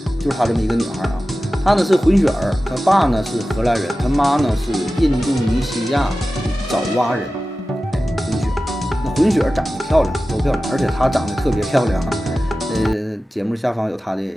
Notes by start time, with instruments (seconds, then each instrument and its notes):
0.06 detuned saw bass E2, analog synth pad D3 G3 E4 F#4, synth stab G3 D4 F#4, synth pluck E4, kick, mid tom, tambourine, riser
0.20 closed hi-hat, tambourine, high conga
0.31 synth pluck B3, cross-stick, open hi-hat, tambourine, muted conga
0.45 detuned saw bass E2, synth stab G3 D4 F#4, closed hi-hat, mid tom, tambourine, low conga
0.55 synth pluck B3, kick, mid tom, tambourine, high conga
0.70 detuned saw bass E2, cross-stick, closed hi-hat, tambourine, muted conga
0.80 synth stab G3 D4 F#4, synth pluck G4, open hi-hat, tambourine
0.94 detuned saw bass B1, closed hi-hat, tambourine, high conga
1.04 synth pluck B3, kick, cross-stick, mid tom, tambourine, muted conga
1.19 synth stab G3 D4 F#4, tambourine
1.29 detuned saw bass E2, synth pluck E4, open hi-hat, tambourine, high conga, low conga
1.43 closed hi-hat, mid tom, tambourine, muted conga, low conga
1.53 synth stab G3 D4 F#4, synth pluck E4, kick, cross-stick, mid tom, tambourine
1.68 detuned saw bass E2, closed hi-hat, tambourine, low conga
1.78 synth pluck B3, open hi-hat, tambourine, muted conga, high conga
1.93 cross-stick, closed hi-hat, tambourine
2.03 detuned saw bass E2, synth stab G3 D4 F#4, synth pluck B3, kick, mid tom, tambourine
2.17 closed hi-hat, tambourine, high conga
2.27 synth pluck G4, kick, cross-stick, open hi-hat, tambourine, muted conga
2.42 detuned saw bass E2, synth stab G3 D4 F#4, closed hi-hat, mid tom, tambourine, low conga
2.52 synth pluck B3, kick, mid tom, tambourine
2.66 detuned saw bass E2, cross-stick, closed hi-hat, tambourine, muted conga
2.76 synth stab G3 D4 F#4, synth pluck E4, open hi-hat, tambourine
2.91 detuned saw bass B1, closed hi-hat, tambourine, high conga
3.01 synth pluck E4, kick, cross-stick, mid tom, tambourine, muted conga
3.16 synth stab G3 D4 F#4, tambourine
3.26 detuned saw bass E2, synth pluck B3, open hi-hat, tambourine
3.40 closed hi-hat, tambourine, muted conga
3.50 synth stab G3 D4 F#4, synth pluck B3, kick, cross-stick, mid tom, tambourine
3.64 detuned saw bass E2, closed hi-hat, tambourine, low conga
3.75 synth pluck G4, mid tom, open hi-hat, tambourine, muted conga
3.90 cross-stick, closed hi-hat, tambourine
3.99 detuned saw bass E2, synth stab G3 D4 F#4, synth pluck B3, kick, mid tom, tambourine
4.14 closed hi-hat, tambourine, high conga
4.24 synth pluck E4, open hi-hat, mid tom, tambourine, muted conga
4.39 detuned saw bass E2, synth stab G3 D4 F#4, closed hi-hat, mid tom, tambourine, low conga
4.49 synth pluck E4, kick, mid tom, tambourine, high conga
4.63 detuned saw bass E2, closed hi-hat, tambourine, muted conga
4.73 synth stab G3 D4 F#4, synth pluck B3, open hi-hat, mid tom, tambourine
4.88 detuned saw bass B1, closed hi-hat, tambourine, high conga
4.97 synth pluck B3, kick, mid tom, tambourine, muted conga
5.13 synth stab G3 D4 F#4, tambourine
5.22 detuned saw bass E2, synth pluck G4, open hi-hat, mid tom, tambourine, high conga, low conga
5.37 closed hi-hat, mid tom, tambourine, muted conga, low conga
5.47 synth stab G3 D4 F#4, synth pluck B3, kick, mid tom, tambourine
5.61 detuned saw bass E2, closed hi-hat, tambourine, low conga
5.71 synth pluck E4, open hi-hat, mid tom, tambourine, muted conga, high conga
5.86 closed hi-hat, tambourine
5.96 detuned saw bass E2, synth stab G3 D4 F#4, synth pluck E4, kick, mid tom, tambourine, high conga
6.10 closed hi-hat, mid tom, tambourine, high conga
6.21 synth pluck B3, kick, open hi-hat, mid tom, tambourine, muted conga
6.35 detuned saw bass E2, synth stab G3 D4 F#4, closed hi-hat, mid tom, tambourine, low conga
6.45 synth pluck B3, kick, mid tom, tambourine
6.60 detuned saw bass E2, closed hi-hat, mid tom, tambourine, muted conga
6.70 synth stab G3 D4 F#4, synth pluck G4, open hi-hat, mid tom, tambourine
6.85 detuned saw bass B1, closed hi-hat, mid tom, tambourine, high conga
7.09 synth stab G3 D4 F#4
7.34 synth stab G3 D4 F#4
7.59 high tom
7.69 synth stab G3 D4 F#4, flute E5, mid tom
7.83 flute G5, mid tom
7.93 detuned saw bass E2, analog synth pad D3 E3 D4 E4, synth stab G3 D4 F#4, synth pluck E4, flute E5, kick, tambourine, sub drop
8.08 closed hi-hat, high conga
8.18 synth pluck B3, cross-stick, mid tom, open hi-hat, tambourine, muted conga
8.32 detuned saw bass E2, synth stab G3 D4 F#4, closed hi-hat, tambourine, low conga
8.43 synth pluck B3, flute B5, kick, tambourine, high conga
8.57 detuned saw bass E2, cross-stick, closed hi-hat, muted conga
8.67 synth stab G3 D4 F#4, synth pluck G4, open hi-hat, tambourine
8.81 detuned saw bass B1, closed hi-hat, tambourine, high conga
8.92 synth pluck B3, flute A5, kick, cross-stick, muted conga
9.06 synth stab G3 D4 F#4, closed hi-hat
9.16 detuned saw bass E2, synth pluck E4, open hi-hat, tambourine, high conga, low conga
9.31 flute G5, closed hi-hat, tambourine, muted conga, low conga
9.41 synth stab F#3 G3 D4, synth pluck E4, flute G5, kick, cross-stick, mid tom, tambourine
9.55 detuned saw bass E2, closed hi-hat, low conga
9.65 synth pluck B3, open hi-hat, tambourine, muted conga, high conga
9.80 flute A5, cross-stick, closed hi-hat, tambourine
9.90 detuned saw bass E2, synth stab G3 D4 F#4, synth pluck B3, kick, tambourine
10.05 closed hi-hat, high conga
10.15 synth pluck G4, kick, cross-stick, mid tom, open hi-hat, tambourine, muted conga
10.29 detuned saw bass E2, synth stab G3 D4 F#4, flute G5, closed hi-hat, tambourine, low conga
10.39 synth pluck B3, flute G5, kick, tambourine
10.53 detuned saw bass E2, cross-stick, closed hi-hat, muted conga
10.63 synth stab G3 D4 F#4, synth pluck E4, open hi-hat, tambourine
10.78 detuned saw bass B1, closed hi-hat, tambourine, high conga
10.88 synth pluck E4, kick, cross-stick, tambourine, muted conga
11.03 synth stab F#3 G3 D4, closed hi-hat
11.13 detuned saw bass E2, synth pluck B3, open hi-hat, tambourine
11.28 closed hi-hat, tambourine, muted conga
11.38 synth stab G3 D4 F#4, synth pluck B3, kick, cross-stick, tambourine
11.52 detuned saw bass E2, closed hi-hat, low conga
11.62 synth pluck G4, flute E5, open hi-hat, tambourine, muted conga
11.77 flute G5, cross-stick, closed hi-hat, tambourine
11.87 detuned saw bass E2, synth stab G3 D4 F#4, synth pluck B3, flute E5, kick, tambourine
12.01 closed hi-hat, high conga
12.11 synth pluck E4, cross-stick, mid tom, open hi-hat, tambourine, muted conga
12.26 detuned saw bass E2, synth stab G3 D4 F#4, closed hi-hat, tambourine, low conga
12.36 synth pluck E4, flute B5, kick, tambourine, high conga
12.50 detuned saw bass E2, cross-stick, closed hi-hat, muted conga
12.60 synth stab G3 D4 F#4, synth pluck B3, open hi-hat, tambourine
12.75 detuned saw bass B1, closed hi-hat, tambourine, high conga
12.85 synth pluck B3, flute A5, kick, cross-stick, tambourine, muted conga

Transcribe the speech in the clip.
就是他这么一个女孩啊。他呢是混血儿，他爸呢是荷兰人，他妈呢是印度尼西亚的爪哇人，哎，混血。那混血长得漂亮，都漂亮，而且她长得特别漂亮。呃，节目下方有她的